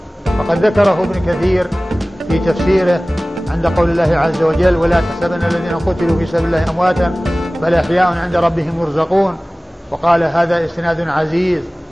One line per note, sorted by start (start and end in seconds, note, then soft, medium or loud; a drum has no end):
0.26 0.40 G1 loud
0.26 1.15 G3 medium
0.26 0.41 G3 medium
0.26 0.48 A3 loud
0.26 0.48 A#3 loud
0.26 1.15 A#3 medium
0.26 0.48 F4 medium
0.26 1.15 F4 medium
0.26 0.48 G4 medium
0.26 0.48 A4 loud
0.26 1.15 A4 medium
0.26 kick loud
0.26 closed hi-hat medium
0.46 muted clean electric guitar stroke soft
0.46 closed hi-hat medium
0.55 0.70 C4 medium
0.55 muted fretless electric bass stroke soft
0.55 closed hi-hat medium
0.74 0.82 G2 medium
0.74 0.84 A3 medium
0.74 0.83 A#3 medium
0.74 0.83 F4 medium
0.74 0.83 G4 medium
0.74 0.84 A4 medium
0.74 closed hi-hat medium
0.84 1.07 A3 medium
0.84 1.06 A#3 medium
0.84 1.07 F4 medium
0.84 1.07 G4 medium
0.84 1.07 A4 medium
0.84 snare loud
0.84 clap medium
0.84 closed hi-hat medium
1.04 1.12 A#3 medium
1.04 muted fretless electric bass stroke soft
1.04 closed hi-hat medium
1.14 1.28 F2 medium
1.14 muted clean electric guitar stroke soft
1.14 kick medium
1.14 closed hi-hat medium
1.32 1.48 A3 medium
1.32 1.48 A#3 medium
1.32 1.40 A#3 medium
1.32 1.48 F4 medium
1.32 1.48 G4 medium
1.32 1.48 A4 medium
1.32 closed hi-hat soft
1.43 1.57 G2 medium
1.43 1.58 G3 medium
1.43 kick medium
1.43 closed hi-hat medium
1.62 muted clean electric guitar stroke soft
1.62 closed hi-hat medium
1.71 1.94 A3 medium
1.71 1.94 A#3 medium
1.71 1.94 F4 medium
1.71 1.94 G4 medium
1.71 1.94 A4 medium
1.71 muted fretless electric bass stroke soft
1.71 kick loud
1.71 snare medium
1.71 closed hi-hat medium
1.91 1.98 G2 medium
1.91 1.99 A#3 medium
1.91 kick medium
1.91 closed hi-hat soft
2.01 muted clean electric guitar stroke soft
2.01 snare loud
2.01 clap medium
2.01 closed hi-hat medium
2.20 2.28 D4 medium
2.20 closed hi-hat soft
2.29 2.54 G3 medium
2.29 2.54 A#3 medium
2.29 2.45 C4 medium
2.29 2.55 F4 medium
2.29 2.55 A4 medium
2.29 kick loud
2.29 closed hi-hat medium
2.50 closed hi-hat medium
2.59 2.73 D2 loud
2.59 3.48 F3 medium
2.59 2.81 A3 loud
2.59 2.81 C4 medium
2.59 3.48 C4 medium
2.59 2.81 D4 medium
2.59 2.74 D4 medium
2.59 3.48 D4 medium
2.59 2.81 F4 medium
2.59 2.81 A4 loud
2.59 3.48 A4 medium
2.59 kick loud
2.59 closed hi-hat medium
2.79 muted clean electric guitar stroke soft
2.79 closed hi-hat medium
2.89 3.04 C4 medium
2.89 closed hi-hat medium
3.07 3.15 D2 medium
3.07 3.17 A3 medium
3.07 3.16 C4 medium
3.07 3.16 D4 medium
3.07 3.16 F4 medium
3.07 3.17 A4 medium
3.07 closed hi-hat medium
3.17 3.40 A3 medium
3.17 3.39 C4 medium
3.17 3.40 D4 medium
3.17 3.40 F4 medium
3.17 3.40 A4 medium
3.17 snare loud
3.17 clap medium
3.17 closed hi-hat medium
3.37 3.45 A3 medium
3.37 closed hi-hat soft
3.47 muted clean electric guitar stroke soft
3.47 muted fretless electric bass stroke soft
3.47 kick medium
3.47 closed hi-hat medium
3.66 3.73 F2 medium
3.66 3.74 A3 medium
3.66 3.81 A3 medium
3.66 3.81 C4 medium
3.66 3.81 D4 medium
3.66 3.81 F4 medium
3.66 3.81 A4 medium
3.66 closed hi-hat medium
3.76 3.90 D2 medium
3.76 3.91 G3 medium
3.76 kick medium
3.76 closed hi-hat medium
3.95 muted clean electric guitar stroke soft
3.95 closed hi-hat medium
4.05 4.19 D3 loud
4.05 kick medium
4.05 snare medium
4.05 closed hi-hat medium
4.24 4.32 A3 medium
4.24 closed hi-hat soft
4.34 4.62 A4 medium
4.34 4.62 D5 medium
4.34 muted clean electric guitar stroke soft
4.34 snare loud
4.34 clap medium
4.34 closed hi-hat medium
4.53 4.61 D2 medium
4.53 4.61 D4 medium
4.53 closed hi-hat soft
4.63 4.77 G1 medium
4.63 4.78 C4 medium
4.63 4.82 C5 medium
4.63 4.82 F5 medium
4.63 kick loud
4.63 closed hi-hat medium
4.82 4.90 F1 medium
4.82 5.11 G4 medium
4.82 5.10 C5 medium
4.82 closed hi-hat medium
4.92 5.06 G1 loud
4.92 5.81 G3 medium
4.92 5.08 G3 medium
4.92 5.15 A3 loud
4.92 5.14 A#3 loud
4.92 5.81 A#3 medium
4.92 5.14 F4 medium
4.92 5.81 F4 medium
4.92 5.15 G4 medium
4.92 5.15 A4 loud
4.92 5.81 A4 medium
4.92 kick loud
4.92 closed hi-hat medium
5.11 muted clean electric guitar stroke soft
5.11 closed hi-hat medium
5.21 5.37 C4 medium
5.21 muted fretless electric bass stroke soft
5.21 closed hi-hat medium
5.41 5.48 G2 medium
5.41 5.50 A3 medium
5.41 5.49 A#3 medium
5.41 5.50 F4 medium
5.41 5.50 G4 medium
5.41 5.50 A4 medium
5.41 closed hi-hat medium
5.50 5.73 A3 medium
5.50 5.73 A#3 medium
5.50 5.73 F4 medium
5.50 5.73 G4 medium
5.50 5.73 A4 medium
5.50 snare loud
5.50 clap medium
5.50 closed hi-hat medium
5.70 5.78 A#3 medium
5.70 muted fretless electric bass stroke soft
5.70 closed hi-hat soft
5.80 5.94 F2 medium
5.80 muted clean electric guitar stroke soft
5.80 kick medium
5.80 closed hi-hat medium
5.99 6.14 A3 medium
5.99 6.14 A#3 medium
5.99 6.07 A#3 medium
5.99 6.14 F4 medium
5.99 6.14 G4 medium
5.99 6.14 A4 medium
5.99 closed hi-hat medium
6.09 6.23 G2 loud
6.09 6.24 G3 medium
6.09 kick medium
6.09 closed hi-hat medium
6.28 muted clean electric guitar stroke soft
6.28 closed hi-hat medium
6.38 6.60 A3 medium
6.38 6.60 A#3 medium
6.38 6.60 F4 medium
6.38 6.60 G4 medium
6.38 6.60 A4 medium
6.38 muted fretless electric bass stroke soft
6.38 kick medium
6.38 snare medium
6.38 closed hi-hat medium
6.57 6.64 G2 loud
6.57 6.65 A#3 medium
6.57 kick loud
6.57 closed hi-hat soft
6.67 muted clean electric guitar stroke soft
6.67 snare loud
6.67 clap medium
6.67 closed hi-hat medium
6.87 6.94 D4 medium
6.87 closed hi-hat soft
6.96 7.20 G3 medium
6.96 7.21 A#3 medium
6.96 7.11 C4 medium
6.96 7.21 F4 medium
6.96 7.21 A4 loud
6.96 kick loud
6.96 closed hi-hat medium
7.16 closed hi-hat medium
7.25 7.39 D2 loud
7.25 8.14 F3 medium
7.25 7.48 A3 loud
7.25 7.47 C4 medium
7.25 8.14 C4 medium
7.25 7.47 D4 medium
7.25 8.14 D4 medium
7.25 7.41 D4 medium
7.25 7.48 F4 medium
7.25 7.48 A4 loud
7.25 8.14 A4 medium
7.25 kick loud
7.25 closed hi-hat medium
7.45 muted clean electric guitar stroke soft
7.45 closed hi-hat medium
7.55 7.70 C4 medium
7.55 closed hi-hat medium
7.74 7.81 D2 medium
7.74 7.83 A3 medium
7.74 7.82 C4 medium
7.74 7.82 D4 medium
7.74 7.83 F4 medium
7.74 7.83 A4 medium
7.74 closed hi-hat medium
7.83 8.06 A3 medium
7.83 8.05 C4 medium
7.83 8.06 D4 medium
7.83 8.06 F4 medium
7.83 8.06 A4 medium
7.83 snare loud
7.83 clap medium
7.83 closed hi-hat medium
8.03 8.11 A3 medium
8.03 closed hi-hat soft
8.13 muted clean electric guitar stroke soft
8.13 muted fretless electric bass stroke soft
8.13 kick medium
8.13 open hi-hat medium
8.32 8.39 F2 medium
8.32 8.40 A3 medium
8.32 8.47 A3 medium
8.32 8.47 C4 medium
8.32 8.47 D4 medium
8.32 8.47 F4 medium
8.32 8.47 A4 medium
8.32 closed hi-hat soft
8.42 8.56 D2 loud
8.42 8.57 D4 medium
8.42 kick medium
8.42 closed hi-hat medium
8.61 muted clean electric guitar stroke soft
8.61 closed hi-hat medium
8.71 8.85 D3 medium
8.71 kick medium
8.71 snare medium
8.71 closed hi-hat medium
8.90 8.98 C4 medium
8.90 kick medium
8.90 closed hi-hat soft
9.00 muted clean electric guitar stroke soft
9.00 snare loud
9.00 clap medium
9.00 closed hi-hat medium
9.19 9.27 D3 loud
9.19 9.27 C4 medium
9.19 closed hi-hat soft
9.29 9.53 F3 medium
9.29 9.54 C4 medium
9.29 9.44 D4 medium
9.29 9.54 D4 medium
9.29 9.54 A4 medium
9.29 kick loud
9.29 open hi-hat medium
9.49 9.56 C2 medium
9.49 closed hi-hat medium